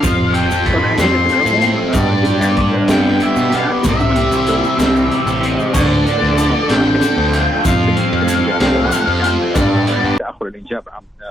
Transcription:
0.00 0.47 F2 medium
0.00 1.62 F3 medium
0.00 5.71 G3 medium
0.00 1.92 C4 medium
0.00 1.92 F4 medium
0.00 1.90 A4 medium
0.00 0.34 F5 medium
0.00 kick loud
0.00 closed hi-hat medium
0.00 shaker loud
0.34 1.28 A4 medium
0.34 0.67 G5 loud
0.34 closed hi-hat medium
0.34 shaker soft
0.51 0.81 F2 medium
0.51 shaker medium
0.66 1.93 F4 medium
0.66 0.96 B5 medium
0.66 kick medium
0.66 closed hi-hat soft
0.98 1.28 F2 medium
0.98 1.60 C4 medium
0.98 1.66 C6 medium
0.98 snare loud
0.98 closed hi-hat medium
0.98 shaker medium
1.29 1.93 A4 medium
1.29 closed hi-hat medium
1.29 shaker soft
1.45 1.75 A2 medium
1.45 shaker medium
1.61 1.93 C4 medium
1.61 closed hi-hat medium
1.93 3.52 G2 medium
1.93 2.38 G2 loud
1.93 3.83 B3 medium
1.93 3.83 D4 medium
1.93 3.83 B4 medium
1.93 2.54 D5 medium
1.93 kick loud
1.93 closed hi-hat medium
1.93 shaker loud
2.25 3.20 G4 medium
2.25 closed hi-hat medium
2.25 shaker soft
2.41 2.70 G2 medium
2.41 shaker medium
2.57 3.84 D4 medium
2.57 kick medium
2.57 closed hi-hat medium
2.88 3.18 G2 medium
2.88 3.52 B3 medium
2.88 3.22 G5 loud
2.88 snare loud
2.88 closed hi-hat medium
2.88 shaker medium
3.20 3.84 G4 medium
3.20 3.54 E5 medium
3.20 closed hi-hat medium
3.20 shaker soft
3.36 3.66 B2 medium
3.36 shaker medium
3.52 3.84 B3 medium
3.52 3.63 F5 medium
3.52 closed hi-hat medium
3.84 4.28 C2 loud
3.84 5.43 C3 medium
3.84 5.73 E3 medium
3.84 5.73 C4 medium
3.84 5.73 G4 medium
3.84 kick loud
3.84 closed hi-hat medium
3.84 shaker medium
3.89 5.41 E5 medium
4.00 shaker soft
4.16 5.09 G4 medium
4.16 closed hi-hat medium
4.31 4.61 C2 medium
4.31 shaker medium
4.47 5.74 E4 medium
4.47 closed hi-hat medium
4.47 shaker soft
4.64 shaker soft
4.79 5.08 C2 medium
4.79 5.40 C4 medium
4.79 snare loud
4.79 closed hi-hat medium
4.79 shaker medium
4.96 shaker soft
5.10 5.74 G4 medium
5.10 closed hi-hat medium
5.26 5.56 A1 medium
5.26 shaker medium
5.41 5.74 C4 medium
5.41 closed hi-hat medium
5.59 shaker soft
5.73 6.04 D2 medium
5.73 7.33 D3 medium
5.73 7.62 F3 medium
5.73 7.62 A3 medium
5.73 7.62 D4 medium
5.73 9.50 A4 medium
5.73 6.65 D5 medium
5.73 kick loud
5.73 crash loud
5.73 shaker medium
6.06 6.67 D4 medium
6.06 closed hi-hat medium
6.22 6.51 D2 medium
6.37 7.00 A4 medium
6.37 closed hi-hat medium
6.37 shaker medium
6.69 6.99 A1 medium
6.69 7.64 D4 medium
6.69 7.61 G5 medium
6.69 snare loud
6.69 closed hi-hat medium
7.01 7.65 A4 medium
7.01 closed hi-hat medium
7.01 shaker medium
7.18 7.47 D2 medium
7.32 7.64 F4 medium
7.32 closed hi-hat medium
7.32 shaker soft
7.64 7.94 F2 loud
7.64 9.23 F3 medium
7.64 9.53 G3 medium
7.64 9.52 C4 medium
7.64 9.52 F4 medium
7.64 8.60 F5 loud
7.64 kick loud
7.64 closed hi-hat medium
7.64 shaker medium
7.95 8.59 C4 medium
7.95 closed hi-hat medium
8.13 8.42 F2 medium
8.28 8.91 A4 medium
8.28 closed hi-hat medium
8.28 shaker medium
8.60 8.89 C2 medium
8.60 9.55 C4 medium
8.60 9.28 F5 medium
8.60 snare loud
8.60 closed hi-hat medium
8.92 9.55 A4 medium
8.92 closed hi-hat medium
8.92 shaker medium
9.07 9.37 F2 medium
9.24 9.55 F4 medium
9.24 closed hi-hat medium
9.24 shaker soft
9.54 9.84 G2 medium
9.54 10.18 G2 medium
9.54 10.18 G3 medium
9.54 10.18 B3 medium
9.54 10.18 D4 medium
9.54 10.18 B4 medium
9.54 10.14 D5 medium
9.54 kick loud
9.54 closed hi-hat loud
9.54 shaker medium
9.87 10.18 B3 medium
9.87 closed hi-hat medium
10.04 10.18 G2 medium

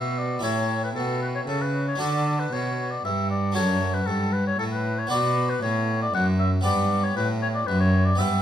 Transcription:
0.00 0.40 B2 medium
0.00 0.42 B2 medium
0.00 0.37 B3 soft
0.00 0.38 G4 soft
0.00 0.39 B4 soft
0.00 0.20 E5 medium
0.18 0.43 D5 medium
0.39 0.95 A2 medium
0.39 1.93 E4 soft
0.39 1.94 G4 soft
0.39 1.95 A4 soft
0.44 0.92 A2 medium
0.44 0.82 C#5 medium
0.84 0.90 B4 medium
0.95 1.46 B2 medium
0.95 1.44 B2 medium
0.95 1.21 A4 medium
1.22 1.28 B4 medium
1.35 1.41 C#5 medium
1.47 1.96 C#3 medium
1.47 1.99 C#3 medium
1.47 1.63 A4 medium
1.62 1.87 B4 medium
1.88 2.02 C#5 medium
1.95 3.50 D4 soft
1.95 3.50 F#4 soft
1.95 3.51 A4 soft
2.00 2.48 D3 medium
2.00 2.51 D3 medium
2.00 2.41 D5 medium
2.40 2.54 B4 medium
2.53 3.04 B2 medium
2.53 3.01 B2 medium
2.53 2.93 C#5 medium
2.91 3.04 D5 medium
3.05 3.57 G2 medium
3.05 3.52 G2 medium
3.05 3.30 E5 medium
3.30 3.55 D5 medium
3.52 4.07 F#2 medium
3.52 5.05 D4 medium
3.52 5.06 F#4 medium
3.52 5.07 A4 medium
3.52 3.95 C#5 medium
3.57 4.04 F#2 medium
3.94 4.08 B4 medium
4.06 4.58 G2 medium
4.06 4.55 G2 medium
4.06 4.34 A4 medium
4.33 4.46 B4 medium
4.47 4.58 C#5 medium
4.59 5.10 A2 medium
4.59 5.07 A2 medium
4.59 4.65 A4 medium
4.72 5.00 B4 medium
4.99 5.10 C#5 medium
5.07 6.59 B3 medium
5.07 6.60 F#4 medium
5.07 6.60 B4 medium
5.07 5.51 D5 loud
5.11 5.62 B2 medium
5.11 5.59 B2 medium
5.50 5.62 B4 medium
5.62 6.10 A2 medium
5.62 6.13 A2 medium
5.62 6.00 C#5 medium
6.02 6.14 D5 loud
6.13 6.64 F#2 medium
6.13 6.61 F#2 medium
6.13 6.26 F#5 loud
6.39 6.51 E5 medium
6.61 8.13 B3 medium
6.61 8.14 G4 medium
6.61 8.14 B4 medium
6.61 7.05 D5 loud
6.65 7.15 G2 medium
6.65 7.13 G2 medium
7.04 7.16 C#5 medium
7.16 7.67 A2 medium
7.16 7.64 A2 medium
7.16 7.28 B4 medium
7.42 7.48 C#5 medium
7.55 7.68 D5 medium
7.67 8.18 F#2 medium
7.67 8.15 F#2 medium
7.67 7.80 B4 loud
7.80 8.07 C#5 medium
8.06 8.20 D5 medium
8.15 8.41 B3 medium
8.15 8.41 G4 medium
8.15 8.41 B4 medium
8.15 8.41 E5 loud
8.20 8.41 G2 medium

